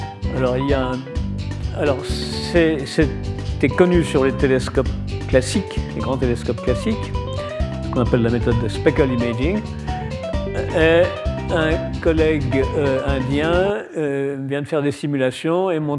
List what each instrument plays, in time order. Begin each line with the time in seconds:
Already playing: nylon-string guitar G2 B3 D4 G4
0.00 nylon-string guitar D3, clean electric guitar G5, closed hi-hat, low agogo
0.22 fingered electric bass C2, nylon-string guitar C3, clean electric guitar B4, kick, shekere
0.26 nylon-string guitar B3 C4 E4
0.36 clean electric guitar C5, cross-stick, low agogo
0.46 nylon-string guitar B3, closed hi-hat, shekere
0.61 clean electric guitar B5
0.68 fingered electric bass G#1, nylon-string guitar E4, clean electric guitar E5, kick, cross-stick, low agogo, shekere
0.83 clean electric guitar B5
0.92 nylon-string guitar E3, closed hi-hat, shekere
1.07 clean electric guitar B4
1.15 fingered electric bass G1, nylon-string guitar G2, kick, cross-stick, closed hi-hat, shekere
1.38 nylon-string guitar D4, closed hi-hat, shekere
1.51 cross-stick, closed hi-hat, shekere
1.63 nylon-string guitar B2, kick, closed hi-hat, shekere
1.85 nylon-string guitar C3, clean electric guitar F#4, cross-stick, closed hi-hat, shekere
1.99 closed hi-hat
2.09 fingered electric bass D2, nylon-string guitar D3 A3 C4, kick, closed hi-hat, shekere
2.22 cross-stick
2.32 nylon-string guitar F#4, clean electric guitar A4, closed hi-hat, shekere
2.45 closed hi-hat
2.55 nylon-string guitar F#4, kick, cross-stick, closed hi-hat, shekere
2.78 nylon-string guitar A3 F#4, closed hi-hat
2.91 closed hi-hat, shekere
3.01 fingered electric bass G1, nylon-string guitar G2 D3 B3 D4 G4, kick, cross-stick, closed hi-hat, shekere
3.23 nylon-string guitar G4, closed hi-hat, shekere
3.35 cross-stick, closed hi-hat, shekere
3.45 kick, shekere
3.50 nylon-string guitar D4, closed hi-hat
3.68 clean electric guitar B4, shekere
3.73 nylon-string guitar D3 G4, closed hi-hat
3.85 closed hi-hat
3.92 fingered electric bass C2, kick, closed hi-hat, shekere
3.96 nylon-string guitar C3
4.07 cross-stick
4.15 nylon-string guitar E4, clean electric guitar C5, closed hi-hat, shekere
4.29 closed hi-hat
4.39 nylon-string guitar B2, kick, cross-stick, closed hi-hat, shekere
4.62 nylon-string guitar A2, closed hi-hat, shekere
4.75 kick, closed hi-hat, shekere
4.85 fingered electric bass G1, nylon-string guitar G2, kick, cross-stick, closed hi-hat, shekere
5.08 nylon-string guitar G4, closed hi-hat, shekere
5.21 cross-stick, closed hi-hat, shekere
5.31 nylon-string guitar D4, kick, closed hi-hat, shekere
5.54 nylon-string guitar D3 G4, clean electric guitar A4, cross-stick, closed hi-hat, shekere
5.67 closed hi-hat
5.77 fingered electric bass D2, nylon-string guitar D3, kick, closed hi-hat, shekere
5.89 cross-stick
6.00 nylon-string guitar F#4, clean electric guitar C5, closed hi-hat, shekere
6.12 closed hi-hat
6.22 nylon-string guitar E3, kick, cross-stick, closed hi-hat, shekere
6.44 nylon-string guitar F#3, closed hi-hat, shekere
6.57 clean electric guitar C#5, closed hi-hat, shekere
6.67 fingered electric bass G1, nylon-string guitar G2, clean electric guitar D5, kick, cross-stick, closed hi-hat, shekere
6.82 clean electric guitar C5
6.90 nylon-string guitar G4, clean electric guitar B4, closed hi-hat, shekere
7.03 muted clean electric guitar stroke, cross-stick, closed hi-hat, shekere
7.14 nylon-string guitar A2, clean electric guitar B4, kick, closed hi-hat, shekere
7.27 clean electric guitar C5
7.36 nylon-string guitar B2, clean electric guitar D5, closed hi-hat, shekere
7.49 clean electric guitar D#5, closed hi-hat
7.60 fingered electric bass C2, nylon-string guitar C3, clean electric guitar E5, kick, closed hi-hat, shekere
7.72 cross-stick
7.83 nylon-string guitar E4, closed hi-hat, shekere
7.96 clean electric guitar C5, closed hi-hat
8.05 nylon-string guitar B2, clean electric guitar B4, kick, cross-stick, closed hi-hat, shekere
8.18 clean electric guitar G4
8.28 nylon-string guitar A2, clean electric guitar F#4, closed hi-hat, shekere
8.40 clean electric guitar A4, kick, closed hi-hat, shekere
8.50 fingered electric bass G1, nylon-string guitar G2, clean electric guitar B4, kick, cross-stick, closed hi-hat, low agogo, shekere
8.63 clean electric guitar D4
8.74 nylon-string guitar D4, clean electric guitar G4, closed hi-hat, shekere
8.86 clean electric guitar B4, cross-stick, closed hi-hat, low agogo, shekere
8.96 nylon-string guitar D4, clean electric guitar B4, kick, closed hi-hat, shekere
9.09 clean electric guitar C5
9.18 nylon-string guitar D3 G4, clean electric guitar D5, cross-stick, closed hi-hat, low agogo, shekere
9.32 clean electric guitar B4, closed hi-hat
9.42 fingered electric bass D2, nylon-string guitar D3, clean electric guitar C5, kick, closed hi-hat, shekere
9.54 cross-stick, low agogo
9.64 nylon-string guitar F#4, closed hi-hat, shekere
9.79 closed hi-hat
9.87 nylon-string guitar E3, clean electric guitar F#5, kick, cross-stick, closed hi-hat, low agogo, shekere
10.01 clean electric guitar A4
10.11 nylon-string guitar F#3, clean electric guitar C5, closed hi-hat, shekere
10.23 clean electric guitar E5, closed hi-hat, shekere
10.33 fingered electric bass G1, nylon-string guitar G2, clean electric guitar D5, kick, cross-stick, closed hi-hat, low agogo, shekere
10.47 clean electric guitar G4
10.57 nylon-string guitar B3, clean electric guitar G4, closed hi-hat, shekere
10.69 nylon-string guitar D4, clean electric guitar A4, cross-stick, closed hi-hat, low agogo, shekere
10.80 nylon-string guitar D4, clean electric guitar B4, kick, closed hi-hat, shekere
10.93 clean electric guitar C5
11.03 nylon-string guitar D3 G4, clean electric guitar D5, closed hi-hat, low agogo, shekere
11.16 clean electric guitar D#5, closed hi-hat
11.25 fingered electric bass C2, nylon-string guitar C3, clean electric guitar E5, kick, closed hi-hat, shekere
11.37 clean electric guitar G4, cross-stick, low agogo
11.48 nylon-string guitar E4, clean electric guitar B4, closed hi-hat, shekere
11.61 clean electric guitar D5, closed hi-hat
11.71 nylon-string guitar C4, clean electric guitar E5, kick, cross-stick, closed hi-hat, low agogo, shekere
11.93 nylon-string guitar E3 E4, closed hi-hat, shekere
12.06 kick, closed hi-hat, shekere
12.17 fingered electric bass G1, nylon-string guitar G2, kick, cross-stick, closed hi-hat, low agogo, shekere
12.39 nylon-string guitar G4, closed hi-hat, shekere
12.51 clean electric guitar E5, cross-stick, closed hi-hat, low agogo, shekere
12.62 nylon-string guitar B2, clean electric guitar B4, kick, closed hi-hat, shekere
12.75 clean electric guitar G4
12.84 nylon-string guitar C3, clean electric guitar B4, cross-stick, closed hi-hat, low agogo, shekere
12.97 clean electric guitar D5, closed hi-hat
13.07 fingered electric bass D2, nylon-string guitar D3, clean electric guitar C5, kick, closed hi-hat, shekere
13.19 clean electric guitar B4, cross-stick, low agogo
13.30 nylon-string guitar F#4, clean electric guitar A4, closed hi-hat, shekere
13.42 clean electric guitar G4, closed hi-hat
13.52 nylon-string guitar E3, clean electric guitar F#4, kick, cross-stick, closed hi-hat, low agogo, shekere
13.65 clean electric guitar A4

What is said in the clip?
Alors, il y a un alors, c'était connu sur les télescopes classiques, les grands télescopes classiques, ce qu'on appelle la méthode de speckle imaging. Un collègue euh, indien euh, vient de faire des simulations et,